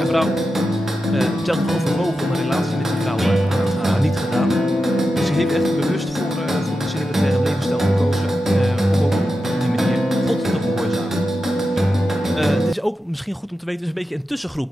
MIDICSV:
0, 0, Header, 1, 4, 480
1, 0, Start_track
1, 0, Tempo, 660066
1, 1353, Time_signature, 4, 2, 24, 8
1, 9255, End_track
2, 0, Start_track
2, 0, Title_t, "Nylon-string guitar"
2, 0, Program_c, 0, 24
2, 0, Note_on_c, 0, 43, 51
2, 0, Note_on_c, 0, 55, 53
2, 0, Note_on_c, 0, 59, 60
2, 0, Note_on_c, 0, 64, 60
2, 113, Note_off_c, 0, 55, 0
2, 116, Note_off_c, 0, 59, 0
2, 116, Note_off_c, 0, 64, 0
2, 152, Note_on_c, 0, 55, 53
2, 156, Note_on_c, 0, 64, 59
2, 157, Note_on_c, 0, 59, 53
2, 294, Note_off_c, 0, 55, 0
2, 295, Note_off_c, 0, 59, 0
2, 296, Note_off_c, 0, 64, 0
2, 373, Note_off_c, 0, 43, 0
2, 400, Note_on_c, 0, 45, 55
2, 403, Note_on_c, 0, 55, 56
2, 404, Note_on_c, 0, 61, 56
2, 408, Note_on_c, 0, 64, 54
2, 623, Note_off_c, 0, 55, 0
2, 624, Note_off_c, 0, 61, 0
2, 626, Note_off_c, 0, 64, 0
2, 751, Note_on_c, 0, 55, 59
2, 754, Note_on_c, 0, 61, 61
2, 757, Note_on_c, 0, 64, 58
2, 853, Note_off_c, 0, 45, 0
2, 881, Note_on_c, 0, 52, 52
2, 1073, Note_off_c, 0, 55, 0
2, 1076, Note_off_c, 0, 61, 0
2, 1076, Note_off_c, 0, 64, 0
2, 1120, Note_on_c, 0, 55, 55
2, 1122, Note_on_c, 0, 61, 55
2, 1125, Note_on_c, 0, 64, 63
2, 1271, Note_off_c, 0, 61, 0
2, 1272, Note_off_c, 0, 55, 0
2, 1274, Note_off_c, 0, 64, 0
2, 1333, Note_off_c, 0, 52, 0
2, 1371, Note_on_c, 0, 50, 49
2, 1374, Note_on_c, 0, 53, 55
2, 1374, Note_on_c, 0, 60, 45
2, 1379, Note_on_c, 0, 64, 62
2, 1503, Note_off_c, 0, 53, 0
2, 1505, Note_off_c, 0, 60, 0
2, 1506, Note_off_c, 0, 64, 0
2, 1605, Note_on_c, 0, 53, 57
2, 1610, Note_on_c, 0, 60, 55
2, 1611, Note_on_c, 0, 64, 56
2, 1818, Note_off_c, 0, 50, 0
2, 1825, Note_off_c, 0, 53, 0
2, 1826, Note_off_c, 0, 60, 0
2, 1827, Note_off_c, 0, 64, 0
2, 1853, Note_on_c, 0, 45, 54
2, 1971, Note_on_c, 0, 53, 55
2, 1974, Note_on_c, 0, 60, 59
2, 1978, Note_on_c, 0, 64, 65
2, 2283, Note_off_c, 0, 53, 0
2, 2285, Note_off_c, 0, 60, 0
2, 2287, Note_off_c, 0, 64, 0
2, 2299, Note_off_c, 0, 45, 0
2, 2322, Note_on_c, 0, 43, 53
2, 2325, Note_on_c, 0, 53, 51
2, 2328, Note_on_c, 0, 59, 53
2, 2331, Note_on_c, 0, 62, 57
2, 2520, Note_off_c, 0, 53, 0
2, 2521, Note_off_c, 0, 59, 0
2, 2523, Note_off_c, 0, 62, 0
2, 2557, Note_on_c, 0, 53, 59
2, 2560, Note_on_c, 0, 59, 61
2, 2566, Note_on_c, 0, 62, 57
2, 2774, Note_off_c, 0, 43, 0
2, 2780, Note_off_c, 0, 53, 0
2, 2782, Note_off_c, 0, 59, 0
2, 2785, Note_off_c, 0, 62, 0
2, 2804, Note_on_c, 0, 50, 53
2, 2933, Note_on_c, 0, 53, 55
2, 2938, Note_on_c, 0, 59, 57
2, 2943, Note_on_c, 0, 62, 67
2, 3124, Note_off_c, 0, 53, 0
2, 3127, Note_off_c, 0, 59, 0
2, 3128, Note_off_c, 0, 62, 0
2, 3154, Note_on_c, 0, 55, 59
2, 3156, Note_on_c, 0, 59, 58
2, 3159, Note_on_c, 0, 64, 66
2, 3254, Note_off_c, 0, 50, 0
2, 3291, Note_on_c, 0, 48, 50
2, 3475, Note_off_c, 0, 55, 0
2, 3476, Note_off_c, 0, 59, 0
2, 3478, Note_off_c, 0, 64, 0
2, 3523, Note_on_c, 0, 55, 55
2, 3527, Note_on_c, 0, 59, 50
2, 3530, Note_on_c, 0, 64, 54
2, 3738, Note_off_c, 0, 48, 0
2, 3764, Note_on_c, 0, 43, 56
2, 3840, Note_off_c, 0, 55, 0
2, 3842, Note_off_c, 0, 59, 0
2, 3843, Note_off_c, 0, 64, 0
2, 3884, Note_on_c, 0, 55, 54
2, 3889, Note_on_c, 0, 59, 60
2, 3890, Note_on_c, 0, 64, 64
2, 4200, Note_off_c, 0, 55, 0
2, 4202, Note_off_c, 0, 59, 0
2, 4203, Note_off_c, 0, 64, 0
2, 4214, Note_off_c, 0, 43, 0
2, 4236, Note_on_c, 0, 50, 52
2, 4241, Note_on_c, 0, 57, 54
2, 4242, Note_on_c, 0, 66, 64
2, 4243, Note_on_c, 0, 60, 55
2, 4377, Note_off_c, 0, 60, 0
2, 4378, Note_off_c, 0, 57, 0
2, 4379, Note_off_c, 0, 66, 0
2, 4474, Note_on_c, 0, 57, 53
2, 4479, Note_on_c, 0, 60, 55
2, 4481, Note_on_c, 0, 66, 59
2, 4691, Note_off_c, 0, 50, 0
2, 4719, Note_on_c, 0, 45, 53
2, 4796, Note_off_c, 0, 57, 0
2, 4797, Note_off_c, 0, 60, 0
2, 4799, Note_off_c, 0, 66, 0
2, 4847, Note_on_c, 0, 57, 57
2, 4851, Note_on_c, 0, 60, 55
2, 4855, Note_on_c, 0, 66, 60
2, 5163, Note_off_c, 0, 57, 0
2, 5163, Note_off_c, 0, 60, 0
2, 5166, Note_off_c, 0, 66, 0
2, 5172, Note_off_c, 0, 45, 0
2, 5199, Note_on_c, 0, 43, 53
2, 5200, Note_on_c, 0, 53, 52
2, 5203, Note_on_c, 0, 59, 48
2, 5208, Note_on_c, 0, 62, 56
2, 5518, Note_off_c, 0, 53, 0
2, 5520, Note_off_c, 0, 59, 0
2, 5523, Note_off_c, 0, 62, 0
2, 5545, Note_on_c, 0, 53, 53
2, 5550, Note_on_c, 0, 59, 59
2, 5556, Note_on_c, 0, 62, 60
2, 5653, Note_off_c, 0, 43, 0
2, 5673, Note_on_c, 0, 50, 54
2, 5751, Note_off_c, 0, 53, 0
2, 5753, Note_off_c, 0, 59, 0
2, 5756, Note_off_c, 0, 62, 0
2, 5801, Note_on_c, 0, 53, 52
2, 5806, Note_on_c, 0, 59, 57
2, 5806, Note_on_c, 0, 62, 56
2, 6119, Note_off_c, 0, 53, 0
2, 6121, Note_off_c, 0, 62, 0
2, 6122, Note_off_c, 0, 59, 0
2, 6129, Note_off_c, 0, 50, 0
2, 6146, Note_on_c, 0, 43, 53
2, 6149, Note_on_c, 0, 53, 58
2, 6150, Note_on_c, 0, 59, 56
2, 6155, Note_on_c, 0, 62, 60
2, 6376, Note_off_c, 0, 53, 0
2, 6377, Note_off_c, 0, 59, 0
2, 6380, Note_off_c, 0, 62, 0
2, 6500, Note_on_c, 0, 53, 61
2, 6505, Note_on_c, 0, 59, 57
2, 6508, Note_on_c, 0, 62, 60
2, 6607, Note_off_c, 0, 43, 0
2, 6634, Note_on_c, 0, 50, 55
2, 6829, Note_off_c, 0, 53, 0
2, 6831, Note_off_c, 0, 59, 0
2, 6833, Note_off_c, 0, 62, 0
2, 6870, Note_on_c, 0, 53, 51
2, 6874, Note_on_c, 0, 59, 50
2, 6876, Note_on_c, 0, 62, 58
2, 7074, Note_off_c, 0, 53, 0
2, 7076, Note_off_c, 0, 59, 0
2, 7077, Note_off_c, 0, 62, 0
2, 7090, Note_off_c, 0, 50, 0
2, 7114, Note_on_c, 0, 48, 50
2, 7119, Note_on_c, 0, 55, 45
2, 7120, Note_on_c, 0, 59, 47
2, 7126, Note_on_c, 0, 64, 54
2, 7257, Note_off_c, 0, 55, 0
2, 7259, Note_off_c, 0, 59, 0
2, 7260, Note_off_c, 0, 64, 0
2, 7347, Note_on_c, 0, 55, 50
2, 7351, Note_on_c, 0, 59, 51
2, 7356, Note_on_c, 0, 64, 57
2, 7572, Note_off_c, 0, 48, 0
2, 7576, Note_off_c, 0, 55, 0
2, 7578, Note_off_c, 0, 59, 0
2, 7581, Note_off_c, 0, 64, 0
2, 7592, Note_on_c, 0, 43, 52
2, 7717, Note_on_c, 0, 55, 56
2, 7718, Note_on_c, 0, 59, 52
2, 7721, Note_on_c, 0, 64, 57
2, 8038, Note_off_c, 0, 55, 0
2, 8038, Note_off_c, 0, 59, 0
2, 8040, Note_off_c, 0, 64, 0
2, 8050, Note_off_c, 0, 43, 0
2, 8081, Note_on_c, 0, 43, 52
2, 8083, Note_on_c, 0, 53, 50
2, 8084, Note_on_c, 0, 59, 52
2, 8086, Note_on_c, 0, 62, 57
2, 8281, Note_off_c, 0, 53, 0
2, 8281, Note_off_c, 0, 59, 0
2, 8281, Note_off_c, 0, 62, 0
2, 8316, Note_on_c, 0, 53, 50
2, 8320, Note_on_c, 0, 59, 55
2, 8324, Note_on_c, 0, 62, 62
2, 8535, Note_off_c, 0, 43, 0
2, 8541, Note_off_c, 0, 53, 0
2, 8543, Note_off_c, 0, 59, 0
2, 8545, Note_off_c, 0, 62, 0
2, 8561, Note_on_c, 0, 50, 52
2, 8676, Note_on_c, 0, 53, 54
2, 8681, Note_on_c, 0, 59, 59
2, 8682, Note_on_c, 0, 62, 62
2, 8878, Note_off_c, 0, 53, 0
2, 8879, Note_off_c, 0, 59, 0
2, 8881, Note_off_c, 0, 62, 0
2, 8907, Note_on_c, 0, 52, 58
2, 8911, Note_on_c, 0, 59, 61
2, 8913, Note_on_c, 0, 62, 60
2, 9015, Note_off_c, 0, 50, 0
2, 9039, Note_on_c, 0, 44, 49
2, 9234, Note_off_c, 0, 52, 0
2, 9234, Note_off_c, 0, 59, 0
2, 9236, Note_off_c, 0, 62, 0
2, 9255, Note_off_c, 0, 44, 0
2, 9255, End_track
3, 0, Start_track
3, 0, Title_t, "Nylon-string guitar"
3, 0, Program_c, 1, 24
3, 0, Note_on_c, 1, 48, 80
3, 395, Note_off_c, 1, 48, 0
3, 395, Note_on_c, 1, 45, 90
3, 802, Note_off_c, 1, 45, 0
3, 874, Note_on_c, 1, 45, 82
3, 1078, Note_off_c, 1, 45, 0
3, 1221, Note_on_c, 1, 52, 86
3, 1328, Note_off_c, 1, 52, 0
3, 1352, Note_on_c, 1, 50, 84
3, 1760, Note_off_c, 1, 50, 0
3, 1835, Note_on_c, 1, 50, 84
3, 2312, Note_on_c, 1, 43, 86
3, 2314, Note_off_c, 1, 50, 0
3, 2720, Note_off_c, 1, 43, 0
3, 2790, Note_on_c, 1, 43, 79
3, 2995, Note_off_c, 1, 43, 0
3, 3142, Note_on_c, 1, 47, 89
3, 3248, Note_off_c, 1, 47, 0
3, 3271, Note_on_c, 1, 48, 85
3, 3680, Note_off_c, 1, 48, 0
3, 3751, Note_on_c, 1, 49, 84
3, 4236, Note_off_c, 1, 49, 0
3, 4236, Note_on_c, 1, 50, 82
3, 4643, Note_off_c, 1, 50, 0
3, 4717, Note_on_c, 1, 50, 86
3, 4919, Note_off_c, 1, 50, 0
3, 5067, Note_on_c, 1, 50, 82
3, 5172, Note_off_c, 1, 50, 0
3, 5196, Note_on_c, 1, 43, 85
3, 5603, Note_off_c, 1, 43, 0
3, 5673, Note_on_c, 1, 43, 80
3, 6082, Note_off_c, 1, 43, 0
3, 6153, Note_on_c, 1, 43, 83
3, 6357, Note_off_c, 1, 43, 0
3, 6388, Note_on_c, 1, 43, 77
3, 6607, Note_off_c, 1, 43, 0
3, 6634, Note_on_c, 1, 45, 74
3, 6850, Note_off_c, 1, 45, 0
3, 6861, Note_on_c, 1, 47, 73
3, 7083, Note_off_c, 1, 47, 0
3, 7109, Note_on_c, 1, 48, 86
3, 7520, Note_off_c, 1, 48, 0
3, 7591, Note_on_c, 1, 45, 80
3, 8073, Note_off_c, 1, 45, 0
3, 8073, Note_on_c, 1, 43, 85
3, 8482, Note_off_c, 1, 43, 0
3, 8552, Note_on_c, 1, 43, 81
3, 8758, Note_off_c, 1, 43, 0
3, 8902, Note_on_c, 1, 41, 83
3, 9010, Note_off_c, 1, 41, 0
3, 9033, Note_on_c, 1, 44, 88
3, 9255, Note_off_c, 1, 44, 0
3, 9255, End_track
4, 0, Start_track
4, 0, Title_t, "Pandeiro"
4, 42, Note_on_c, 9, 54, 30
4, 115, Note_off_c, 9, 54, 0
4, 157, Note_on_c, 9, 54, 63
4, 229, Note_off_c, 9, 54, 0
4, 269, Note_on_c, 9, 54, 52
4, 341, Note_off_c, 9, 54, 0
4, 400, Note_on_c, 9, 54, 76
4, 472, Note_off_c, 9, 54, 0
4, 525, Note_on_c, 9, 54, 33
4, 597, Note_off_c, 9, 54, 0
4, 637, Note_on_c, 9, 54, 65
4, 709, Note_off_c, 9, 54, 0
4, 754, Note_on_c, 9, 54, 53
4, 826, Note_off_c, 9, 54, 0
4, 878, Note_on_c, 9, 54, 77
4, 951, Note_off_c, 9, 54, 0
4, 1005, Note_on_c, 9, 54, 31
4, 1078, Note_off_c, 9, 54, 0
4, 1113, Note_on_c, 9, 54, 60
4, 1186, Note_off_c, 9, 54, 0
4, 1227, Note_on_c, 9, 54, 57
4, 1300, Note_off_c, 9, 54, 0
4, 1355, Note_on_c, 9, 54, 69
4, 1428, Note_off_c, 9, 54, 0
4, 1484, Note_on_c, 9, 54, 31
4, 1557, Note_off_c, 9, 54, 0
4, 1591, Note_on_c, 9, 54, 65
4, 1664, Note_off_c, 9, 54, 0
4, 1708, Note_on_c, 9, 54, 55
4, 1780, Note_off_c, 9, 54, 0
4, 1834, Note_on_c, 9, 54, 79
4, 1906, Note_off_c, 9, 54, 0
4, 1963, Note_on_c, 9, 54, 30
4, 2036, Note_off_c, 9, 54, 0
4, 2072, Note_on_c, 9, 54, 68
4, 2145, Note_off_c, 9, 54, 0
4, 2186, Note_on_c, 9, 54, 54
4, 2258, Note_off_c, 9, 54, 0
4, 2318, Note_on_c, 9, 54, 72
4, 2390, Note_off_c, 9, 54, 0
4, 2443, Note_on_c, 9, 54, 31
4, 2516, Note_off_c, 9, 54, 0
4, 2554, Note_on_c, 9, 54, 64
4, 2627, Note_off_c, 9, 54, 0
4, 2665, Note_on_c, 9, 54, 54
4, 2738, Note_off_c, 9, 54, 0
4, 2795, Note_on_c, 9, 54, 73
4, 2868, Note_off_c, 9, 54, 0
4, 2920, Note_on_c, 9, 54, 32
4, 2993, Note_off_c, 9, 54, 0
4, 3032, Note_on_c, 9, 54, 62
4, 3105, Note_off_c, 9, 54, 0
4, 3144, Note_on_c, 9, 54, 56
4, 3216, Note_off_c, 9, 54, 0
4, 3275, Note_on_c, 9, 54, 73
4, 3347, Note_off_c, 9, 54, 0
4, 3404, Note_on_c, 9, 54, 32
4, 3477, Note_off_c, 9, 54, 0
4, 3517, Note_on_c, 9, 54, 61
4, 3590, Note_off_c, 9, 54, 0
4, 3628, Note_on_c, 9, 54, 55
4, 3700, Note_off_c, 9, 54, 0
4, 3758, Note_on_c, 9, 54, 75
4, 3831, Note_off_c, 9, 54, 0
4, 3882, Note_on_c, 9, 54, 30
4, 3954, Note_off_c, 9, 54, 0
4, 3995, Note_on_c, 9, 54, 60
4, 4067, Note_off_c, 9, 54, 0
4, 4109, Note_on_c, 9, 54, 52
4, 4181, Note_off_c, 9, 54, 0
4, 4234, Note_on_c, 9, 54, 76
4, 4306, Note_off_c, 9, 54, 0
4, 4360, Note_on_c, 9, 54, 31
4, 4433, Note_off_c, 9, 54, 0
4, 4474, Note_on_c, 9, 54, 61
4, 4547, Note_off_c, 9, 54, 0
4, 4587, Note_on_c, 9, 54, 52
4, 4660, Note_off_c, 9, 54, 0
4, 4715, Note_on_c, 9, 54, 71
4, 4787, Note_off_c, 9, 54, 0
4, 4839, Note_on_c, 9, 54, 33
4, 4911, Note_off_c, 9, 54, 0
4, 4949, Note_on_c, 9, 54, 60
4, 5021, Note_off_c, 9, 54, 0
4, 5065, Note_on_c, 9, 54, 53
4, 5138, Note_off_c, 9, 54, 0
4, 5192, Note_on_c, 9, 54, 73
4, 5265, Note_off_c, 9, 54, 0
4, 5314, Note_on_c, 9, 54, 32
4, 5387, Note_off_c, 9, 54, 0
4, 5425, Note_on_c, 9, 54, 63
4, 5498, Note_off_c, 9, 54, 0
4, 5541, Note_on_c, 9, 54, 57
4, 5613, Note_off_c, 9, 54, 0
4, 5669, Note_on_c, 9, 54, 80
4, 5742, Note_off_c, 9, 54, 0
4, 5801, Note_on_c, 9, 54, 32
4, 5874, Note_off_c, 9, 54, 0
4, 5909, Note_on_c, 9, 54, 65
4, 5982, Note_off_c, 9, 54, 0
4, 6027, Note_on_c, 9, 54, 57
4, 6099, Note_off_c, 9, 54, 0
4, 6152, Note_on_c, 9, 54, 72
4, 6224, Note_off_c, 9, 54, 0
4, 6280, Note_on_c, 9, 54, 32
4, 6352, Note_off_c, 9, 54, 0
4, 6386, Note_on_c, 9, 54, 61
4, 6459, Note_off_c, 9, 54, 0
4, 6500, Note_on_c, 9, 54, 55
4, 6572, Note_off_c, 9, 54, 0
4, 6630, Note_on_c, 9, 54, 76
4, 6703, Note_off_c, 9, 54, 0
4, 6759, Note_on_c, 9, 54, 31
4, 6831, Note_off_c, 9, 54, 0
4, 6870, Note_on_c, 9, 54, 58
4, 6943, Note_off_c, 9, 54, 0
4, 6987, Note_on_c, 9, 54, 53
4, 7060, Note_off_c, 9, 54, 0
4, 7115, Note_on_c, 9, 54, 73
4, 7188, Note_off_c, 9, 54, 0
4, 7240, Note_on_c, 9, 54, 31
4, 7313, Note_off_c, 9, 54, 0
4, 7353, Note_on_c, 9, 54, 61
4, 7426, Note_off_c, 9, 54, 0
4, 7471, Note_on_c, 9, 54, 55
4, 7543, Note_off_c, 9, 54, 0
4, 7599, Note_on_c, 9, 54, 79
4, 7671, Note_off_c, 9, 54, 0
4, 7723, Note_on_c, 9, 54, 32
4, 7796, Note_off_c, 9, 54, 0
4, 7835, Note_on_c, 9, 54, 64
4, 7908, Note_off_c, 9, 54, 0
4, 7950, Note_on_c, 9, 54, 53
4, 8023, Note_off_c, 9, 54, 0
4, 8079, Note_on_c, 9, 54, 71
4, 8152, Note_off_c, 9, 54, 0
4, 8204, Note_on_c, 9, 54, 33
4, 8276, Note_off_c, 9, 54, 0
4, 8315, Note_on_c, 9, 54, 61
4, 8388, Note_off_c, 9, 54, 0
4, 8431, Note_on_c, 9, 54, 53
4, 8503, Note_off_c, 9, 54, 0
4, 8562, Note_on_c, 9, 54, 70
4, 8634, Note_off_c, 9, 54, 0
4, 8685, Note_on_c, 9, 54, 33
4, 8757, Note_off_c, 9, 54, 0
4, 8797, Note_on_c, 9, 54, 61
4, 8869, Note_off_c, 9, 54, 0
4, 8909, Note_on_c, 9, 54, 54
4, 8982, Note_off_c, 9, 54, 0
4, 9039, Note_on_c, 9, 54, 72
4, 9111, Note_off_c, 9, 54, 0
4, 9164, Note_on_c, 9, 54, 32
4, 9236, Note_off_c, 9, 54, 0
4, 9255, End_track
0, 0, End_of_file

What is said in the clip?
een vrouw. Zelfs nog overwogen om een relatie met die vrouw aan, te gaan, maar niet gedaan. Dus ze heeft echt bewust voor, voor een celibataire levensstijl gekozen. om ook op die manier God te gehoorzamen. Eh, het is ook misschien goed om te weten, het is een beetje een tussengroep.